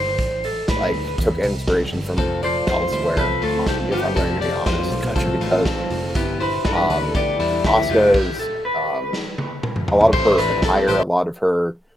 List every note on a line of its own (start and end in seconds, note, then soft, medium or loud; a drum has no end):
0.00 0.18 G1 medium
0.00 0.46 C5 loud
0.18 0.61 A1 medium
0.18 kick medium
0.18 closed hi-hat medium
0.44 0.67 A4 medium
0.44 open hi-hat medium
0.68 0.90 A2 medium
0.68 1.15 B4 medium
0.68 kick loud
0.68 snare loud
0.68 closed hi-hat medium
0.92 1.14 D2 medium
0.92 open hi-hat medium
1.18 1.39 E2 medium
1.18 kick medium
1.18 closed hi-hat medium
1.43 1.86 C2 medium
1.43 open hi-hat medium
1.68 kick loud
1.68 snare loud
1.68 closed hi-hat medium
1.93 2.14 G1 medium
1.93 open hi-hat medium
2.17 2.60 F1 loud
2.17 2.41 F3 medium
2.17 2.42 A3 medium
2.17 2.43 C4 medium
2.17 2.44 C4 medium
2.17 2.38 F4 loud
2.17 2.44 F4 medium
2.17 2.43 A4 loud
2.17 2.38 A4 medium
2.17 2.39 C5 loud
2.17 kick loud
2.17 closed hi-hat medium
2.42 2.80 F3 medium
2.42 2.80 A3 medium
2.42 2.80 C4 medium
2.42 2.63 F4 medium
2.42 2.67 F4 soft
2.42 2.63 A4 medium
2.42 2.64 C5 medium
2.42 2.67 C5 medium
2.42 2.67 D5 medium
2.42 open hi-hat medium
2.46 2.78 F4 medium
2.66 2.89 F2 loud
2.66 2.87 F4 medium
2.66 2.93 F4 medium
2.66 2.88 A4 medium
2.66 2.91 C5 medium
2.66 2.88 C5 medium
2.66 3.19 C5 medium
2.66 kick loud
2.66 snare loud
2.66 closed hi-hat medium
2.80 3.17 A3 soft
2.80 3.18 C4 soft
2.80 3.17 F4 soft
2.91 3.13 D2 medium
2.91 3.18 E4 soft
2.91 3.12 F4 medium
2.91 3.12 A4 medium
2.91 3.13 C5 medium
2.91 3.17 C5 medium
2.91 open hi-hat medium
3.15 3.38 C2 medium
3.15 3.54 F3 medium
3.15 3.54 A3 medium
3.15 3.42 C4 medium
3.15 3.53 C4 medium
3.15 3.37 F4 medium
3.15 3.37 A4 medium
3.15 3.42 A4 medium
3.15 3.38 C5 medium
3.15 kick medium
3.15 closed hi-hat medium
3.19 3.52 F4 medium
3.19 3.41 B4 medium
3.40 3.63 D2 medium
3.40 3.67 A3 medium
3.40 3.62 F4 medium
3.40 3.67 F4 medium
3.40 3.62 A4 medium
3.40 3.66 A4 medium
3.40 3.63 C5 medium
3.40 open hi-hat medium
3.54 3.79 F3 medium
3.54 3.78 A3 medium
3.54 3.78 C4 medium
3.54 3.77 F4 medium
3.66 3.88 C2 medium
3.66 3.92 C4 medium
3.66 3.75 G4 medium
3.66 3.87 A4 medium
3.66 3.91 A4 medium
3.66 kick loud
3.66 snare loud
3.66 closed hi-hat medium
3.78 4.14 F3 medium
3.78 4.15 A3 medium
3.78 4.16 C4 medium
3.78 4.16 F4 medium
3.90 4.13 G1 medium
3.90 4.17 B3 medium
3.90 4.12 F4 medium
3.90 4.16 G4 medium
3.90 4.89 G4 medium
3.90 4.12 A4 medium
3.90 4.12 B4 medium
3.90 open hi-hat medium
4.15 4.59 F1 medium
4.15 4.39 F3 medium
4.15 4.40 A3 medium
4.15 4.42 C4 medium
4.15 4.41 C4 medium
4.15 4.36 F4 medium
4.15 4.42 F4 medium
4.15 4.41 A4 medium
4.15 4.37 A4 medium
4.15 4.37 D5 loud
4.15 kick loud
4.15 closed hi-hat medium
4.40 4.78 F3 medium
4.40 4.79 A3 medium
4.40 4.77 C4 medium
4.40 4.62 F4 medium
4.40 4.66 F4 medium
4.40 4.76 F4 medium
4.40 4.62 A4 medium
4.40 4.63 C5 medium
4.40 4.66 D5 medium
4.40 open hi-hat medium
4.66 4.88 F2 loud
4.66 4.86 F4 medium
4.66 5.14 F4 medium
4.66 4.87 A4 medium
4.66 5.13 C5 medium
4.66 4.87 C5 medium
4.66 kick loud
4.66 snare loud
4.66 closed hi-hat medium
4.77 5.15 A3 soft
4.77 5.16 C4 soft
4.77 5.15 F4 medium
4.89 5.12 B1 medium
4.89 5.38 F4 medium
4.89 5.11 F4 medium
4.89 5.12 A4 medium
4.89 5.12 C5 medium
4.89 open hi-hat medium
5.15 5.37 C2 medium
5.15 5.53 F3 medium
5.15 5.52 A3 medium
5.15 5.41 C4 medium
5.15 5.52 C4 medium
5.15 5.36 F4 loud
5.15 5.51 F4 medium
5.15 5.41 A4 medium
5.15 5.37 A4 loud
5.15 5.37 C5 loud
5.15 kick medium
5.15 closed hi-hat medium
5.40 5.83 A1 medium
5.40 5.66 A3 medium
5.40 5.61 F4 medium
5.40 5.66 F4 medium
5.40 5.61 A4 medium
5.40 5.62 B4 medium
5.40 open hi-hat medium
5.52 5.78 F3 medium
5.52 5.77 A3 medium
5.52 5.77 C4 medium
5.52 5.76 F4 medium
5.65 6.13 C4 soft
5.65 5.86 F4 medium
5.65 6.12 A4 medium
5.65 5.86 A4 medium
5.65 5.87 C5 medium
5.65 kick loud
5.65 snare loud
5.65 closed hi-hat medium
5.77 6.13 F3 medium
5.77 6.15 A3 medium
5.77 6.15 C4 medium
5.77 6.15 F4 medium
5.90 6.11 F1 medium
5.90 6.11 F4 medium
5.90 6.11 A4 medium
5.90 6.12 C5 medium
5.90 open hi-hat medium
6.14 6.58 G1 loud
6.14 6.38 G3 medium
6.14 6.41 B3 medium
6.14 6.39 D4 medium
6.14 6.36 E4 loud
6.14 6.40 E4 medium
6.14 6.40 G4 medium
6.14 6.36 G4 loud
6.14 6.36 B4 loud
6.14 6.40 B4 medium
6.14 kick loud
6.14 closed hi-hat medium
6.39 6.77 G3 medium
6.39 6.77 D4 medium
6.39 6.60 E4 medium
6.39 6.65 E4 medium
6.39 6.77 E4 medium
6.39 6.61 G4 medium
6.39 6.61 B4 medium
6.39 6.75 B4 medium
6.39 6.65 B4 medium
6.39 6.65 C5 medium
6.39 open hi-hat medium
6.64 6.86 G2 loud
6.64 6.89 D4 medium
6.64 6.85 E4 medium
6.64 6.86 G4 medium
6.64 6.89 B4 medium
6.64 6.86 B4 medium
6.64 7.16 B4 medium
6.64 kick loud
6.64 snare loud
6.64 closed hi-hat medium
6.76 7.14 D4 soft
6.76 7.15 E4 soft
6.76 7.14 B4 medium
6.89 7.11 D2 medium
6.89 7.15 D4 medium
6.89 7.10 E4 medium
6.89 7.10 G4 medium
6.89 7.14 B4 medium
6.89 7.11 B4 medium
6.89 open hi-hat medium
7.14 7.36 D2 medium
7.14 7.52 G3 medium
7.14 7.40 B3 medium
7.14 7.51 D4 medium
7.14 7.35 E4 medium
7.14 7.50 E4 medium
7.14 7.35 G4 medium
7.14 7.39 G4 medium
7.14 7.36 A4 loud
7.14 7.50 B4 medium
7.14 7.66 D5 loud
7.14 kick loud
7.14 closed hi-hat medium
7.39 7.61 E2 medium
7.39 7.65 G3 medium
7.39 7.60 E4 medium
7.39 7.65 E4 medium
7.39 7.60 G4 medium
7.39 7.61 B4 medium
7.39 open hi-hat medium
7.51 7.77 G3 medium
7.51 7.77 D4 medium
7.51 7.76 E4 medium
7.51 7.76 B4 medium
7.63 7.86 D2 loud
7.63 7.89 B3 medium
7.63 7.84 E4 medium
7.63 7.85 G4 medium
7.63 7.90 G4 medium
7.63 7.85 B4 medium
7.63 7.91 E5 loud
7.63 kick loud
7.63 snare loud
7.63 closed hi-hat medium
7.77 8.15 G3 medium
7.77 8.15 D4 medium
7.77 8.14 E4 medium
7.77 8.14 B4 medium
7.89 8.10 F1 medium
7.89 8.15 A3 medium
7.89 8.10 E4 medium
7.89 8.15 F4 medium
7.89 8.10 G4 medium
7.89 8.39 G4 medium
7.89 8.11 D5 medium
7.89 open hi-hat medium
8.14 kick loud
8.14 crash medium
8.39 8.62 A4 medium
8.65 9.11 B4 medium
9.13 snare medium
9.38 high tom medium
9.63 mid tom medium
9.76 mid tom medium
9.88 floor tom medium
10.01 floor tom medium
10.12 10.34 A1 loud
10.12 10.33 C4 loud
10.12 10.33 E4 medium
10.12 10.38 E4 medium
10.12 10.34 G4 medium
10.12 10.34 A4 loud
10.12 10.38 C5 loud
10.12 kick loud
10.12 crash loud
10.37 10.69 A1 loud
10.37 10.58 C4 medium
10.37 10.63 D4 medium
10.37 10.58 E4 medium
10.37 10.58 G4 medium
10.37 10.63 B4 medium
10.37 10.61 B4 loud
10.37 10.59 B4 medium
10.37 hi-hat pedal medium
10.37 open hi-hat medium
10.61 10.82 C4 medium
10.61 10.88 C4 medium
10.61 10.82 E4 medium
10.61 10.87 A4 loud
10.61 10.88 A4 medium
10.61 kick loud
10.61 snare loud
10.61 hi-hat pedal medium
10.61 open hi-hat medium
10.86 11.03 A1 medium
10.86 11.03 C4 medium
10.86 11.03 E4 medium
10.86 11.03 G4 medium
10.86 11.03 A4 medium
10.86 11.03 C5 medium
10.86 hi-hat pedal medium
10.86 open hi-hat medium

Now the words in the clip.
like took inspiration from elsewhere. uh, If I'm going to be honest, Gotcha. Because um, Asuka's um a lot of her attire, a lot of her